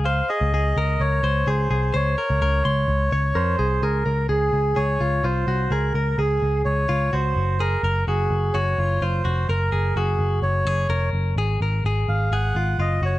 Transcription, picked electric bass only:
X:1
M:4/4
L:1/16
Q:1/4=127
K:Db
V:1 name="Picked electric bass" clef=bass
D,,2 z D,, D,,2 D,,2 D,,2 D,,2 D,,2 C,,2 | D,,2 z D,, D,,2 D,,2 D,,2 D,,2 F,,2 C,,2 | D,,2 D,,2 D,,2 D,,2 D,,2 D,,2 C,,2 C,,2 | D,,2 D,,2 D,,2 D,,2 D,,2 D,,2 D,,2 G,,,2- |
G,,,2 G,,,2 G,,,2 G,,,2 G,,,2 G,,,2 G,,,2 F,,,2 | G,,,2 G,,,2 G,,,2 G,,,2 G,,,2 G,,,2 F,,,2 G,,,2 | A,,,2 A,,,2 A,,,2 A,,,2 A,,,2 A,,,2 G,,,2 G,,,2 |]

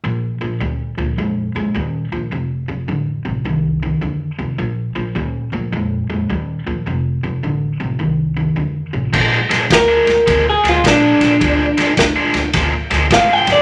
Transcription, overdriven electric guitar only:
X:1
M:4/4
L:1/16
Q:"Swing" 1/4=106
K:Bbmix
V:1 name="Overdriven electric guitar" clef=bass
[B,,F,]2 [B,,F,]2 [B,,G,]2 [B,,F,]2 [B,,A,]2 [B,,A,]2 [B,,G,]2 [B,,F,]2 | [F,,C,]2 [F,,C,]2 [F,,D,]2 [F,,C,]2 [F,,E,]2 [F,,E,]2 [F,,D,]2 [F,,C,]2 | [B,,F,]2 [B,,F,]2 [B,,G,]2 [B,,F,]2 [B,,A,]2 [B,,A,]2 [B,,G,]2 [B,,F,]2 | [F,,C,]2 [F,,C,]2 [F,,D,]2 [F,,C,]2 [F,,E,]2 [F,,E,]2 [F,,D,]2 [F,,C,]2 |
[B,,F,A,D] z [B,,F,A,D] z2 [B,,F,A,D] z2 [B,,F,A,D] z [B,,F,A,D] z [B,,F,A,D] [B,,F,A,D] [B,,F,A,D] z | [B,,F,A,D] z [B,,F,A,D] z2 [B,,F,A,D] z2 [B,,F,A,D] z [B,,F,A,D] z [B,,F,A,D] [B,,F,A,D] [B,,F,A,D] z |]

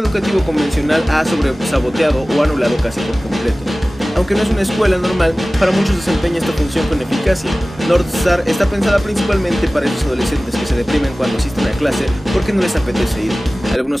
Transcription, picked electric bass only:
X:1
M:4/4
L:1/8
Q:1/4=175
K:Dbmix
V:1 name="Picked electric bass" clef=bass
E,, E,, E,, E,, E,, E,, E,, B,, | E,, E,, E,, E,, E,, E,, E,, E,, | D,, D,, D,, D,, D,, D,, D,, A,, | D,, D,, D,, D,, D,, D,, D,, =D,, |
E,, E, E,, E,, E,, E,, D,, E,, | E,, D, E,, E,, E,, E,, E,, E,, | ^C,, ^C, C,, C,, C,, C,, =B,,, C,, | ^C,, =B,, C,, C,, C,, C,, C,, C,, |
C,, C, C,, C,, C,, C,, A,,, C,, | C,, A,, C,, C,, C,, C,, C,, C,, |]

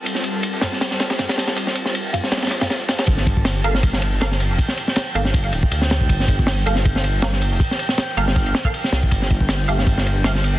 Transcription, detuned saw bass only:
X:1
M:4/4
L:1/16
Q:"Swing 16ths" 1/4=159
K:Fmix
V:1 name="Detuned saw bass" clef=bass
z16 | z16 | G,,,6 G,,,8- G,,, F,,, | z6 G,,,4 D,,, z D,,4 |
G,,,6 G,,,8- G,,, F,,, | z6 G,,,4 z4 C,,2 | G,,,6 G,,,8- G,,, F,,, |]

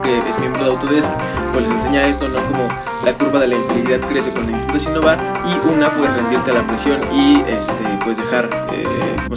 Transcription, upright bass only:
X:1
M:4/4
L:1/8
Q:1/4=180
K:Cdor
V:1 name="Upright bass" clef=bass
G,,,3 C,,3 F,,2- | F,,3 C,,3 G,,,2- | G,,,3 C,,3 F,,2- | F,,3 C,,3 G,,,2- |
G,,,3 C,,3 F,,2- | F,,3 C,,3 G,,,2- | G,,,3 C,,3 F,,2 |]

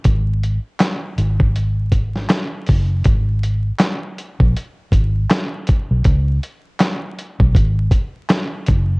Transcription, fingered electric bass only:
X:1
M:4/4
L:1/16
Q:"Swing 16ths" 1/4=80
K:C#dor
V:1 name="Fingered electric bass" clef=bass
G,,,3 z3 G,,,6 z2 F,,,2 | G,,,4 z3 A,,, z2 G,,,2 z3 B,,, | C,,2 z4 z B,,, G,,,2 z4 F,,,2 |]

